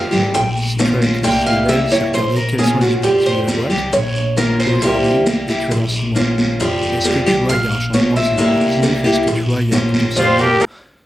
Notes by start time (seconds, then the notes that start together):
Already playing: F3 G3 C4 F5
0.11 G#1 G3 C4 G4, high bongo, low conga, short guiro, maracas
0.34 A#1 G5, muted steel-string acoustic guitar stroke, high bongo, high conga, long guiro, maracas
0.57 high conga, maracas
0.78 A#3 C#4 F4 C5, high bongo, low bongo, high conga, short guiro, maracas
1.02 high bongo, high conga, short guiro, maracas
1.23 C2 C3 G3 A#3 E4 G4 G5, high bongo, high conga, long guiro, maracas
1.46 C2 F5, high bongo, high conga, maracas
1.68 G3 A#3 E4 G4 E5, high bongo, high conga, short guiro, maracas
1.90 C2 G3 A#3 E4 G4 C#5, high bongo, high conga, short guiro, maracas
2.13 A#1 C5, muted steel-string acoustic guitar stroke, high bongo, high conga, long guiro, maracas
2.36 A#4, high conga, maracas
2.58 A#3 C#4 F4 G#4 C5, high bongo, low bongo, high conga, short guiro, maracas
2.81 F#4, high bongo, high conga, short guiro, maracas
3.02 F1 F3 G3 C4 G4, high bongo, high conga, long guiro, maracas
3.26 F1 C5, high bongo, high conga, maracas
3.47 F3 G3 C4 G4, high bongo, high conga, short guiro, maracas
3.70 C2 G3 C4 G4, high bongo, low conga, short guiro, maracas
3.93 A#1 C#5, muted steel-string acoustic guitar stroke, high bongo, high conga, long guiro, maracas
4.15 high conga, maracas
4.36 A#3 C#4 F4 A#4 C5, high bongo, low bongo, high conga, short guiro, maracas
4.60 C5, high bongo, short guiro, maracas
4.82 C2 C3 G3 A#3 E4 G4, high bongo, long guiro, maracas
5.04 C2, high bongo, high conga, maracas
5.26 G3 A#3 E4 G4, high bongo, high conga, short guiro, maracas
5.48 C2 G3 A#3 E4 G4, high bongo, high conga, short guiro, maracas
5.71 A#1, muted steel-string acoustic guitar stroke, high bongo, high conga, long guiro, maracas
5.94 high conga, maracas
6.15 A#3 C#4 F4 C5, high bongo, low bongo, high conga, short guiro, maracas
6.38 high bongo, high conga, short guiro, maracas
6.60 F1 F3 G3 C4 G4, high bongo, high conga, long guiro, maracas
6.82 F1, high bongo, high conga, maracas
7.04 F3 G3 C4 G4, high bongo, high conga, short guiro, maracas
7.26 C2 G3 C4 G4, high bongo, low conga, short guiro, maracas
7.49 A#1 F5, muted steel-string acoustic guitar stroke, high bongo, high conga, long guiro, maracas
7.71 high conga, maracas
7.93 A#3 C#4 F4 C5 C#5, high bongo, low bongo, high conga, short guiro, maracas
8.16 E5, high bongo, high conga, short guiro, maracas
8.38 C2 C3 G3 A#3 E4 G4, high bongo, long guiro, maracas
8.61 C2, high bongo, high conga, maracas
8.82 G3 A#3 E4 G4, high bongo, high conga, short guiro, maracas
9.04 C2 G3 A#3 E4 G4, high bongo, high conga, short guiro, maracas
9.27 A#1, muted steel-string acoustic guitar stroke, high bongo, high conga, long guiro, maracas
9.50 high conga, maracas
9.71 A#3 C#4 F4 C5, high bongo, low bongo, high conga, short guiro, maracas
9.94 high bongo, high conga, short guiro, maracas
10.16 F1 F3 G3 C4 F4 G4 C5, cowbell, high conga, long guiro, maracas
10.38 G3 C4 G4 A#4, high conga, maracas
10.60 F3 G3 C4 A#4 F5, cowbell, high conga, short guiro, maracas